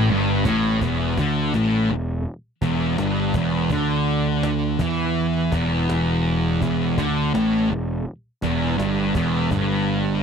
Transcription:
0.10 G1 G2
0.44 A1 A2, cajon bass
0.81 E1 E2, cajon bass
1.17 D2 D3, cajon bass
1.54 A1 A2, cajon slap
1.90 E1 E2
2.62 E1 E2, cajon bass
2.98 G1 G2, cajon slap
3.34 E1 E2, cajon bass
3.53 cajon slap
3.70 D2 D3, cajon bass
4.43 cajon slap
4.79 E2 E3, cajon bass
4.99 cajon slap
5.52 E1 E2, cajon bass
5.90 cajon slap
6.45 cajon slap
6.62 E1 E2, cajon bass
6.97 D2 D3, cajon bass
7.34 A1 A2, cajon slap
7.70 E1 E2
8.42 E1 E2, cajon bass
8.78 G1 G2, cajon slap
9.15 E1 E2, cajon bass
9.34 cajon slap
9.51 G1 G2, cajon bass

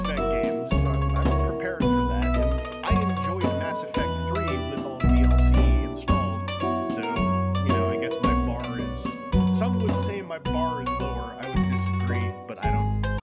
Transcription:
Already playing: F#1 F#3
0.04 D5
0.17 E4 F#4 A#4 E5
0.43 riq
0.71 C#2 C#3 C#5
0.78 C#5
0.85 C#5
0.94 C#5
1.02 C#5
1.09 C#5
1.16 C#5
1.22 E4 F#4 A#4 C#5, riq
1.31 C#5
1.39 C#5
1.80 B1 B3 B4, riq
2.22 E5
2.34 A4 B4 D#5, riq
2.42 D#5
2.51 D#5
2.58 D#5
2.65 D#5
2.72 D#5
2.87 F#2 F#3 C#5
2.96 C#5
3.01 C#5
3.09 C#5
3.16 C#5
3.24 C#5
3.41 A4 B4 D#5, riq
3.94 E2 E3 B4, riq
4.35 E5
4.48 D4 E4 G4 D5, riq
4.77 riq
5.00 B1 B2 E5
5.09 E5
5.16 E5
5.24 E5
5.31 E5
5.38 E5
5.54 D4 E4 G4 D5, riq
6.08 F#2 F#3 C#5, riq
6.48 D5
6.60 B3 E4 F#4 C#5, riq
6.90 riq
7.03 A#4
7.15 F#2 F#3 C#5
7.55 D5
7.69 E4 F#4 A#4 C#5, riq
8.11 B4
8.23 B1 B3 C#5, riq
8.60 E5
8.64 D5
8.78 B4 C#5 D5
9.05 C#5, riq
9.32 F#2 F#3 B4
9.40 B4
9.47 B4
9.56 B4
9.64 B4
9.73 B4
9.80 B4
9.86 B4 C#5 D5, riq
9.93 B4
10.02 B4
10.45 B1 B3 B4
10.86 C#5
10.99 F#4 B4 D5
11.43 G4
11.54 F#2 F#3 F#4
11.63 F#4
11.72 F#4
11.86 F#4
11.93 F#4
12.00 F#4
12.07 F#4 B4 D5
12.14 F#4
12.21 F#4
12.63 G#1 G#3 G#4
13.03 C5

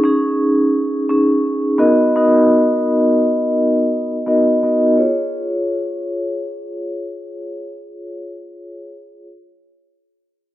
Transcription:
0.04 C#4 D#4 G#4
1.09 C#4 D#4 G#4
1.78 B3 D#4 F#4 A#4 D#5
2.16 B3 D#4 F#4 A#4 D#5
4.27 B3 D#4 F#4 A#4 D#5
4.63 B3 D#4 F#4 A#4 D#5
4.97 F4 G#4 C#5

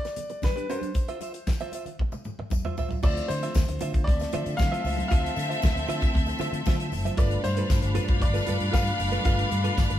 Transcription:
Already playing: D5
0.05 muted clean electric guitar stroke, snare, closed hi-hat, tambourine
0.16 closed hi-hat, tambourine, muted conga, low conga
0.30 muted clean electric guitar stroke, closed hi-hat, tambourine
0.42 B4, muted clean electric guitar stroke, kick, snare, tambourine, high conga
0.56 D4 G4 B4, closed hi-hat
0.69 D4 G4 B4 C5, closed hi-hat, tambourine
0.81 muted clean electric guitar stroke, closed hi-hat, tambourine, high conga
0.94 muted clean electric guitar stroke, kick, closed hi-hat, tambourine, muted conga
1.08 F4 C5 E5, closed hi-hat
1.21 F4 C5 E5, closed hi-hat, tambourine, muted conga
1.34 muted clean electric guitar stroke, closed hi-hat, tambourine
1.47 muted clean electric guitar stroke, kick, snare, tambourine, high conga
1.60 F4 C5 E5, closed hi-hat
1.72 F4 C5 E5, closed hi-hat, tambourine, muted conga
1.86 muted clean electric guitar stroke, closed hi-hat, low conga
1.99 muted clean electric guitar stroke, kick, high tom, low conga
2.12 muted clean electric guitar stroke, high tom, tambourine
2.24 mid tom, tambourine, muted conga, low conga
2.39 muted clean electric guitar stroke, mid tom
2.50 muted clean electric guitar stroke, kick, mid tom, tambourine, high conga
2.65 F4 C5 E5, mid tom
2.77 F4 C5 E5, floor tom, tambourine
2.89 muted clean electric guitar stroke, floor tom, tambourine, high conga
3.03 D2 E3 F3 A3 C4 F4 C5 D5 E5, kick, crash, tambourine, muted conga
3.07 D3
3.17 closed hi-hat
3.28 D3 C5, muted clean electric guitar stroke, closed hi-hat, tambourine, muted conga
3.42 F4 C5 E5, closed hi-hat, tambourine
3.55 D2, muted clean electric guitar stroke, kick, snare, tambourine, high conga
3.68 D2, muted clean electric guitar stroke, closed hi-hat
3.79 D3 F4 C5 E5, closed hi-hat, tambourine, muted conga
3.93 muted clean electric guitar stroke, kick, closed hi-hat, tambourine, low conga
4.04 D2 C4 A4 D5 E5, muted clean electric guitar stroke, kick
4.09 closed hi-hat
4.20 muted clean electric guitar stroke, snare, closed hi-hat, tambourine
4.32 D3 F4 C5 E5, closed hi-hat, tambourine, muted conga, low conga
4.46 D3, muted clean electric guitar stroke, closed hi-hat, tambourine
4.57 D3 F5, muted clean electric guitar stroke, kick, snare, tambourine, high conga
4.72 F4 C5 E5, closed hi-hat
4.84 C#2 F4 C5 E5, open hi-hat, tambourine
4.97 muted clean electric guitar stroke, closed hi-hat, high conga
5.08 D2 F4 C5 F5, kick, tambourine, muted conga
5.12 E5, closed hi-hat
5.26 closed hi-hat
5.36 D3, muted clean electric guitar stroke, closed hi-hat, tambourine, muted conga
5.49 F4 C5 E5, closed hi-hat, tambourine
5.62 D2, muted clean electric guitar stroke, kick, snare, tambourine, high conga
5.75 D2, muted clean electric guitar stroke, closed hi-hat
5.88 D3 F4 C5 E5, closed hi-hat, tambourine
6.01 muted clean electric guitar stroke, kick, closed hi-hat, tambourine
6.14 D2, muted clean electric guitar stroke, kick, closed hi-hat, low conga
6.26 muted clean electric guitar stroke, closed hi-hat, tambourine
6.39 D3 F4 C5 E5, closed hi-hat, tambourine, muted conga
6.52 D3, muted clean electric guitar stroke, closed hi-hat
6.65 D3 F4 C5 E5, kick, snare, tambourine, high conga
6.79 muted clean electric guitar stroke, closed hi-hat
6.92 F#1, muted clean electric guitar stroke, open hi-hat, tambourine
7.05 F4 C5 E5, closed hi-hat, tambourine, high conga
7.17 G1 B2 D3 G3 D4 F4 A4 B4 D5 F5 B5, kick, closed hi-hat, tambourine, muted conga
7.31 closed hi-hat
7.43 G2 C5, muted clean electric guitar stroke, closed hi-hat, tambourine, muted conga
7.57 F4 A4 B4, closed hi-hat, tambourine
7.70 G1, muted clean electric guitar stroke, kick, snare, tambourine, high conga
7.82 G1, muted clean electric guitar stroke, closed hi-hat
7.95 G2 F4 A4 B4, closed hi-hat, tambourine
8.08 muted clean electric guitar stroke, kick, closed hi-hat, low conga
8.20 G1 D5, muted clean electric guitar stroke, kick, closed hi-hat
8.34 F4 A4 B4, closed hi-hat, tambourine
8.47 G2 F4 A4 B4, closed hi-hat, tambourine, muted conga, low conga
8.60 G2, muted clean electric guitar stroke, closed hi-hat
8.72 G2 F4 A4 B4 F5, kick, snare, tambourine, high conga
8.86 muted clean electric guitar stroke, closed hi-hat
9.00 F#1, muted clean electric guitar stroke, open hi-hat, tambourine
9.12 F4 A4 B4, closed hi-hat, tambourine, high conga
9.25 G1 F4 A4 B4 F5, kick, closed hi-hat, tambourine, muted conga
9.39 closed hi-hat
9.51 G2, muted clean electric guitar stroke, closed hi-hat, tambourine, muted conga
9.64 F4 A4 B4, closed hi-hat
9.77 G1, muted clean electric guitar stroke, kick, snare, tambourine, high conga
9.90 G1, muted clean electric guitar stroke, closed hi-hat

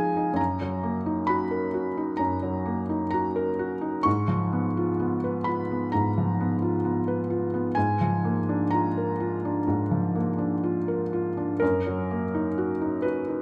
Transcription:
Already playing: F3 G#3 D#4 G#4 D#5 F5 G#5
0.17 D#4
0.33 F#2 A#5
0.61 F#3
0.83 A#3
1.06 D#4
1.27 F#4 B5
1.51 A#4
1.74 F#4
1.97 D#4
2.17 F#2 A#5
2.43 F#3
2.66 A#3
2.89 D#4
3.11 F#4 A#5
3.36 A#4
3.59 F#4
3.81 D#4
4.03 G#2 C#6
4.28 F3
4.52 B3
4.77 F4
4.99 B3
5.24 B4
5.44 F4 B5
5.71 B3
5.92 G#2 A#5
6.18 F3
6.41 B3
6.62 F4
6.85 B3
7.08 B4
7.30 F4
7.54 B3
7.75 G#2 G#5
8.01 F3
8.25 A#3
8.49 D4
8.71 F4 A#5
8.97 A#4
9.20 F4
9.45 D4
9.67 G#2
9.91 F3
10.15 A#3
10.38 D4
10.63 F4
10.88 A#4
11.13 F4
11.37 D4
11.60 F#2 A#4
11.87 F#3
12.11 A#3
12.34 D#4
12.58 F#4
12.82 D#4
13.02 F#4 B4
13.28 D#4

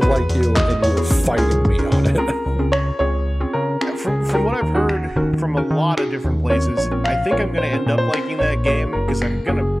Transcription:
0.01 B3 E4 F#4 G#4 B4, kick, shaker
0.16 E2, closed hi-hat, shaker
0.30 E2, open hi-hat, shaker
0.43 closed hi-hat, shaker
0.55 B3 E4 F#4 G#4 D#5, kick, snare, clap, shaker
0.70 closed hi-hat, shaker
0.83 E2 C#5, open hi-hat, shaker
0.97 B3 E4 F#4 G#4, closed hi-hat, shaker
1.11 C#4 D#4 F4 G#4, kick, high tom, shaker
1.24 closed hi-hat, high tom, shaker
1.37 C#2 C#4 D#4 F4 G#4 A#4, open hi-hat, shaker
1.51 closed hi-hat, mid tom, shaker
1.65 kick, mid tom, shaker
1.78 C#4 D#4 F4 A#4, closed hi-hat, shaker
1.92 C#3, floor tom, open hi-hat, shaker
2.06 closed hi-hat, floor tom, shaker
2.18 C4 C#4 F4 G#4 A#4
2.46 C#2
2.59 C4 C#4 F4 G#4
2.72 C#5, finger snap
2.99 C#2 C4 C#4 F4 G#4 C#5
3.40 C4 C#4 F4 G#4
3.53 C#3 A#4
3.81 C4 C#4 F4 G#4, finger snap
4.07 C#2 G#4
4.34 C#4 D#4 F#4 A#4
4.61 D#2 A#4
4.75 C#4 D#4 F#4 G#4
4.89 finger snap
5.16 D#2 C#4 D#4 F#4 A#4
5.57 C#4 D#4 F#4 A#4
5.70 D#3
5.97 C#4 D#4 F#4 G#4, finger snap
6.25 D#2
6.50 C4 C#4 F4 A#4 C#5
6.77 A#1 C#5
6.92 C4 C#4 F4 A#4
7.04 F5, finger snap
7.31 A#1 C4 C#4 F4 A#4 C#5
7.58 C5
7.73 C4 C#4 F4 A#4
7.87 A#2
7.98 C5
8.13 C4 C#4 F4 A#4, finger snap
8.39 A#1 C#5
8.66 A#3 C#4 F#4 G#4 C#5
8.93 F#1 A#4
9.08 A#3 C#4 F#4 G#4
9.22 finger snap
9.47 F#1 A#3 C#4 F#4 G#4

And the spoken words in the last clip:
like you and you are fighting me on it. from from what I've heard from a lot of different places, I think I'm gonna end up liking that game because I'm gonna